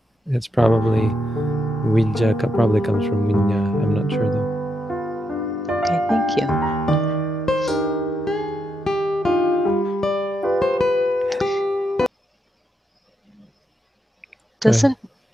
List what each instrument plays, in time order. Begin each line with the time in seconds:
0.58 grand piano D#2
0.97 grand piano A#2
1.35 grand piano D3
2.15 grand piano A#3
2.54 grand piano G3
2.94 grand piano A#3
3.34 grand piano G2
3.73 grand piano D3
4.12 grand piano B3
4.90 grand piano F4
5.29 grand piano D4
5.69 grand piano F4 D5
5.83 grand piano F5
6.09 grand piano D4 G5
6.49 grand piano D#2
6.62 grand piano A#5
6.88 grand piano D#3, nylon-string guitar D5
7.48 nylon-string guitar C5
7.68 grand piano D4 D#4 G4, nylon-string guitar A#4
8.27 nylon-string guitar G#4
8.86 nylon-string guitar G4
9.25 grand piano D4 D#4 G4, nylon-string guitar F4
9.65 grand piano G3
10.03 nylon-string guitar D5
10.43 grand piano F4 G4 B4
10.62 nylon-string guitar C5
10.81 nylon-string guitar B4
11.41 nylon-string guitar G4
11.99 grand piano B3 F4 G4, nylon-string guitar B4